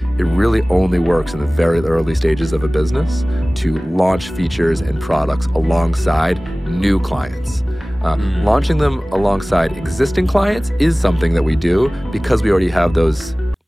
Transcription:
Already playing: analog synth bass B1, clean electric guitar E3 A3 D4 F#4, synth drone B3 D4 F#4
0.05 synth pluck B3
0.24 clean electric guitar E3 A3 D4 F#4, synth pluck F#4, shaker
0.39 synth pluck B3, shaker
0.58 synth pluck A3, claves, shaker
0.72 synth pluck E4, kick
0.90 clean electric guitar E3 A3 D4, synth pluck F#4, shaker
0.94 clean electric guitar F#4
1.06 analog synth bass F#1, synth pluck D4, finger snap, shaker
1.26 synth pluck B3, shaker
1.40 analog synth bass D2, synth pluck B3
1.60 synth pluck F#4, shaker
1.74 analog synth bass B1, synth pluck B3, kick, shaker
1.94 synth pluck F#4, shaker
2.07 synth pluck B3, kick, claves
2.27 synth pluck A3, shaker
2.41 analog synth bass B1, synth pluck E4, finger snap, shaker
2.61 synth pluck F#4, shaker
2.75 synth pluck D4, finger snap
2.93 clean electric guitar E3 A3 D4, synth pluck B3, shaker
2.97 clean electric guitar F#4
3.08 synth pluck B3, shaker
3.28 synth pluck F#4, shaker
3.42 synth pluck B3, kick, claves
3.62 synth pluck F#4, shaker
3.76 synth pluck B3, finger snap, shaker
3.96 synth pluck A3, shaker
4.08 analog synth bass A1, clean electric guitar F#3 B3 E4 A4, synth pluck E4, kick
4.29 synth pluck F#4, claves, shaker
4.43 analog synth bass B1, synth drone F#3 A4 C#5, synth pluck B3, kick, high conga, shaker
4.62 synth pluck A3, finger snap, shaker
4.77 synth pluck E4, kick, low conga
4.96 synth pluck F#4, muted conga, shaker
5.11 analog synth bass B1, synth pluck C#4, finger snap, shaker
5.30 synth pluck B3, shaker
5.45 synth pluck B3, high conga
5.63 clean electric guitar F#3 B3 E4 A4, synth pluck B4, shaker
5.78 synth pluck B3, shaker
5.98 synth pluck F#4, low conga, claves, shaker
6.12 synth pluck B3, kick
6.30 clean electric guitar F#3 B3 E4 A4, synth pluck A3, high conga, shaker
6.46 analog synth bass F#1, synth pluck E4, finger snap, shaker
6.65 synth pluck F#4, muted conga, low conga, shaker
6.80 analog synth bass B1, synth pluck C#4
7.00 synth pluck B3, shaker
7.13 analog synth bass B1, synth pluck B3, kick, high conga, shaker
7.34 synth pluck B4, shaker
7.47 synth pluck B3, kick, low conga, claves
7.67 synth pluck F#4, muted conga, shaker
7.81 analog synth bass B1, synth pluck B3, finger snap, shaker
8.01 synth pluck A3, shaker
8.14 synth pluck E4, finger snap, high conga
8.32 clean electric guitar F#3 B3 E4 A4, synth pluck F#4, shaker
8.48 synth pluck C#4, shaker
8.68 synth pluck B3, shaker
8.82 analog synth bass B1, synth pluck B3, kick, muted conga, claves
9.01 synth pluck B4, shaker
9.15 analog synth bass F#1, synth pluck B3, finger snap, shaker
9.35 synth pluck F#4, shaker
9.47 analog synth bass F#1, clean electric guitar F#3 B3 E4 A4, synth pluck B3, kick, muted conga, low conga
9.69 synth pluck A3, muted conga, claves, shaker
9.83 analog synth bass B1, synth pluck E4, kick, high conga, shaker
10.03 synth pluck F#4, finger snap, shaker
10.16 synth pluck C#4, kick, low conga
10.36 synth pluck B3, muted conga, shaker
10.50 analog synth bass B1, synth pluck B3, finger snap, shaker
10.70 synth pluck B4, shaker
10.84 synth pluck B3, high conga
11.03 clean electric guitar F#3 B3 E4 A4, synth pluck F#4, shaker
11.18 synth pluck B3, shaker
11.37 synth pluck A3, low conga, claves, shaker
11.51 synth pluck E4, kick
11.69 clean electric guitar F#3 B3 E4, synth pluck F#4, high conga, shaker
11.73 clean electric guitar A4
11.85 analog synth bass F#1, synth pluck C#4, finger snap, shaker
12.05 synth pluck B3, muted conga, low conga, shaker
12.19 analog synth bass B1, synth pluck B3
12.39 synth pluck B4, shaker
12.52 analog synth bass B1, synth pluck B3, kick, high conga, shaker
12.72 synth pluck F#4, shaker
12.86 synth pluck B3, kick, low conga, claves
13.05 synth pluck A3, muted conga, shaker
13.20 analog synth bass B1, synth pluck E4, finger snap, shaker
13.39 synth pluck F#4, shaker

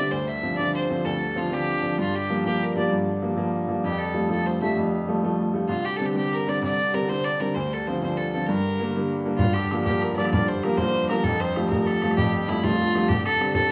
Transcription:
Already playing: harmonium G2 D3, upright piano D3 G3 C4, fiddle D5
0.11 upright piano D2, fiddle C5
0.28 fiddle E5
0.43 upright piano D3 F3 C4
0.54 fiddle D5 E5
0.59 upright piano D3 F3 C4
0.75 fiddle C5
0.90 upright piano D3 F3 C4
1.05 upright piano D2, fiddle A4
1.35 upright piano D3 F3 C4, fiddle F4
1.51 upright piano D3 F3 C4, fiddle G4
1.83 upright piano D3 F3 C4
1.97 harmonium G2 D3, upright piano G2, fiddle F4
2.15 fiddle G4
2.30 upright piano F3 G3 A#3
2.45 upright piano F3 G3 A#3, fiddle G4
2.63 fiddle A#4
2.76 upright piano F3 G3 A#3, fiddle D5
2.91 upright piano G2
3.22 upright piano F3 G3 A#3
3.37 upright piano F3 G3 A#3
3.68 upright piano F3 G3 A#3
3.84 upright piano F2, fiddle G4
3.99 fiddle A4
4.14 upright piano F3 G3 A3
4.30 upright piano F3 G3 A3, fiddle A4
4.47 fiddle C5
4.62 upright piano F3 G3 A3, fiddle E5
4.76 upright piano F2
5.08 upright piano F3 G3 A3
5.23 upright piano F3 G3 A3
5.54 upright piano F3 G3 A3
5.69 upright piano C2, fiddle F4
5.85 fiddle G4
5.97 upright piano D3 G3 C4, fiddle A4
6.06 fiddle G4
6.14 upright piano D3 G3 C4, fiddle G4
6.33 fiddle A#4
6.47 upright piano D3 G3 C4, fiddle D5
6.62 upright piano C2, fiddle D5
6.93 upright piano D3 G3 C4, fiddle A#4
7.08 upright piano D3 G3 C4, fiddle C5
7.25 fiddle D5
7.40 upright piano D3 G3 C4, fiddle A#4
7.54 upright piano D2, fiddle C5
7.73 fiddle A4
7.87 upright piano D3 F3 C4, fiddle C5
8.02 upright piano D3 F3 C4, fiddle C5
8.17 fiddle A4
8.32 upright piano D3 F3 C4, fiddle A4
8.47 upright piano G2, fiddle A#4
8.79 upright piano D3 G3 A#3
8.95 upright piano D3 G3 A#3
9.25 upright piano D3 G3 A#3
9.37 harmonium G2 D3, upright piano G2, fiddle F4, bodhran
9.53 fiddle G4, bodhran
9.71 upright piano F3 G3 A#3, bodhran
9.84 upright piano F3 G3 A#3, fiddle G4, bodhran
10.01 fiddle A#4, bodhran
10.16 upright piano F3 G3 A#3, fiddle D5, bodhran
10.25 bodhran
10.32 upright piano G2, fiddle D5, bodhran
10.48 fiddle C5, bodhran
10.63 upright piano F3 G3 A#3, fiddle A#4, bodhran
10.77 upright piano F3 G3 A#3, fiddle C5, bodhran
10.87 bodhran
10.95 bodhran
11.09 upright piano F3 G3 A#3, fiddle A#4, bodhran
11.24 upright piano F2, fiddle A4, bodhran
11.40 fiddle C5, bodhran
11.56 upright piano F3 G3 A3, bodhran
11.70 upright piano F3 G3 A3, fiddle A#4, bodhran
11.86 fiddle A4, bodhran
12.02 upright piano F3 G3 A3, bodhran
12.11 bodhran
12.16 upright piano F2, fiddle G4, bodhran
12.34 bodhran
12.48 upright piano F3 G3 A3, fiddle E4, bodhran
12.64 upright piano F3 G3 A3, fiddle F4, bodhran
12.73 bodhran
12.81 bodhran
12.95 upright piano F3 G3 A3, bodhran
13.08 upright piano C2, fiddle G4, bodhran
13.25 fiddle A4, bodhran
13.41 upright piano D3 G3 C4, bodhran
13.53 upright piano D3 G3 C4, fiddle A4, bodhran

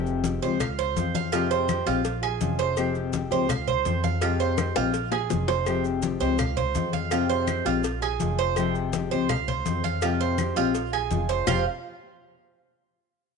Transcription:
Already playing: upright bass F1, nylon-string guitar C3 F3 G#3 C4 G4
0.06 high conga, maracas
0.24 nylon-string guitar F3 G#3 C4 G4, cowbell, high conga, maracas
0.42 upright bass C#2, nylon-string guitar F3 G#3 C4 G4, cuban tres C5, high conga, maracas
0.60 cuban tres F5, muted nylon-string guitar stroke, cowbell, high conga, low conga, claves, maracas
0.78 cuban tres C5, high conga, maracas
0.96 upright bass F2, nylon-string guitar F3 G#3 C4 F4, cowbell, high conga, maracas
1.15 cuban tres F5, high conga, maracas
1.32 nylon-string guitar C3 F3 G#3 C4 G4, cuban tres F4, cowbell, claves, maracas
1.51 cuban tres C5, high conga, maracas
1.69 nylon-string guitar F3 G#3 C4 G4, cowbell, high conga, claves, maracas
1.86 upright bass A#1, nylon-string guitar F3 G#3 C4 G4, cuban tres F4, cowbell, high conga, maracas
2.05 muted nylon-string guitar stroke, cowbell, high conga, maracas
2.23 cuban tres G#4, high conga, claves, maracas
2.41 upright bass F1, nylon-string guitar F3 G#3 C#4 F4, cowbell, high conga, maracas
2.59 cuban tres C5, cowbell, high conga, maracas
2.77 nylon-string guitar C3 F3 G#3 C4 G4, cowbell, high conga, claves, maracas
2.95 high conga, maracas
3.13 nylon-string guitar F3 G#3 C4 G4, cowbell, high conga, maracas
3.31 upright bass C#2, nylon-string guitar F3 G#3 C4 G4, cuban tres C5, high conga, maracas
3.49 cuban tres F5, muted nylon-string guitar stroke, cowbell, high conga, low conga, claves, maracas
3.67 cuban tres C5, high conga, low conga, maracas
3.85 upright bass F2, nylon-string guitar F3 G#3 C4 F4, cowbell, high conga, maracas
4.04 cuban tres F5, high conga, maracas
4.21 nylon-string guitar C3 F3 G#3 C4 G4, cuban tres F4, cowbell, claves, maracas
4.40 cuban tres C5, high conga, maracas
4.58 nylon-string guitar F3 G#3 C4 G4, cowbell, high bongo, high conga, claves, maracas
4.76 upright bass A#1, nylon-string guitar F3 G#3 C4 G4, cuban tres F4, cowbell, high bongo, high conga, maracas
4.94 muted nylon-string guitar stroke, cowbell, high conga, maracas
5.12 cuban tres G#4, low bongo, high conga, claves, maracas
5.30 upright bass F1, nylon-string guitar F3 G#3 C#4 F4, cowbell, low bongo, high conga, maracas
5.48 cuban tres C5, cowbell, low bongo, high conga, maracas
5.66 nylon-string guitar C3 F3 G#3 C4 G4, cowbell, high conga, claves, maracas
5.85 high conga, maracas
6.02 nylon-string guitar F3 G#3 C4 G4, cowbell, high conga, maracas
6.20 upright bass C#2, nylon-string guitar F3 G#3 C4 G4, cuban tres C5, high conga, maracas
6.39 cuban tres F5, muted nylon-string guitar stroke, cowbell, high conga, low conga, claves, maracas
6.57 cuban tres C5, high conga, low conga, maracas
6.75 upright bass F2, nylon-string guitar F3 G#3 C4 F4, cowbell, high conga, maracas
6.93 cuban tres F5, high conga, maracas
7.11 nylon-string guitar C3 F3 G#3 C4 G4, cuban tres F4, cowbell, claves, maracas
7.29 cuban tres C5, high conga, maracas
7.47 nylon-string guitar F3 G#3 C4 G4, cowbell, high conga, claves, maracas
7.65 upright bass A#1, nylon-string guitar F3 G#3 C4 G4, cuban tres F4, cowbell, high conga, maracas
7.84 muted nylon-string guitar stroke, cowbell, high conga, maracas
8.02 cuban tres G#4, high conga, claves, maracas
8.20 upright bass F1, nylon-string guitar F3 G#3 C#4 F4, cowbell, high conga, maracas
8.38 cuban tres C5, cowbell, high conga, maracas
8.56 nylon-string guitar C3 F3 G#3 C4 G4, cowbell, high conga, claves, maracas
8.75 high conga, maracas
8.93 nylon-string guitar F3 G#3 C4 G4, cowbell, high conga, maracas
9.11 upright bass C#2, nylon-string guitar F3 G#3 C4 G4, cuban tres C5, high conga, maracas
9.29 cuban tres F5, muted nylon-string guitar stroke, cowbell, high conga, low conga, claves, maracas
9.47 cuban tres C5, high conga, low conga, maracas
9.66 upright bass F2, nylon-string guitar F3 G#3 C4 F4, cowbell, high conga, maracas
9.84 cuban tres F5, high conga, maracas
10.02 nylon-string guitar C3 F3 G#3 C4 G4, cuban tres F4, cowbell, claves, maracas
10.20 cuban tres C5, high conga, maracas
10.38 nylon-string guitar F3 G#3 C4 G4, cowbell, high conga, claves, maracas
10.56 upright bass A#1, nylon-string guitar F3 G#3 C4 G4, cuban tres F4, cowbell, high conga, maracas
10.75 muted nylon-string guitar stroke, cowbell, high conga, maracas
10.93 cuban tres G#4, high conga, claves, maracas
11.11 upright bass F1, nylon-string guitar F3 G#3 C#4 F4, cowbell, high conga, maracas
11.29 cuban tres C5, cowbell, maracas
11.47 upright bass F1, nylon-string guitar F2 C3 F3 G#3 C4 G4, cuban tres F4 C5 F5, low bongo, low conga, claves, maracas

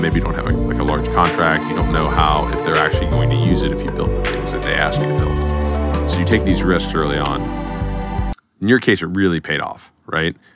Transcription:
Already playing: string section D3 G3 B3 F#4, fm electric piano G3 D4 F#4 B4
0.12 808-style bass G1, kick, open hi-hat
0.45 fm electric piano A#2 A#3
0.50 808-style bass A#1, string section D3 A#3 F4 A4, fm electric piano C#4, kick, closed hi-hat
0.54 fm electric piano D4 A4
0.87 cross-stick, closed hi-hat
1.25 clap, closed hi-hat
1.62 closed hi-hat
1.81 808-style bass A#1, kick
2.00 closed hi-hat
2.18 808-style bass A#1, kick
2.37 closed hi-hat
2.74 fm electric piano G4 A#4, clap, closed hi-hat
2.93 808-style bass D2, fm electric piano A4 C5, kick
3.12 808-style bass A#2, fm electric piano A#4 D5, kick, open hi-hat
3.31 fm electric piano F4 A4
3.44 fm electric piano G3 D4
3.49 808-style bass G1, string section D3 G3 B3 F#4, fm electric piano F#4, kick, closed hi-hat
3.54 fm electric piano A#4
3.60 fm electric piano B4
3.87 cross-stick, closed hi-hat
4.06 808-style bass G1, kick
4.24 clap, closed hi-hat
4.62 steel-string acoustic guitar B4 D5, closed hi-hat
4.81 closed hi-hat
4.95 fm electric piano D3 D4
4.99 string section D3 A3 C4, fm electric piano F#4, steel-string acoustic guitar A4 C5, closed hi-hat
5.04 fm electric piano C5
5.18 808-style bass D2, steel-string acoustic guitar F#4 A4, kick
5.37 closed hi-hat
5.49 closed hi-hat
5.62 closed hi-hat
5.74 fm electric piano C5 E5, closed hi-hat
5.93 fm electric piano B4 D5, snare
6.12 808-style bass F#2, fm electric piano A4 C5, snare, closed hi-hat
6.31 808-style bass D2, fm electric piano F#4 A4, snare
6.45 fm electric piano G3 D4
6.49 808-style bass G1, string section E3 B3 D4 G4, fm electric piano E4, kick
6.54 fm electric piano A#4
6.61 fm electric piano B4
7.26 finger snap
7.81 808-style bass G1, kick
8.18 808-style bass G1, kick

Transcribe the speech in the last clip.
maybe you don't have a, like a large contract, you don't know how if they're actually going to use it if you build the things that they ask you to build. So you take these risks early on. In your case, it really paid off, right?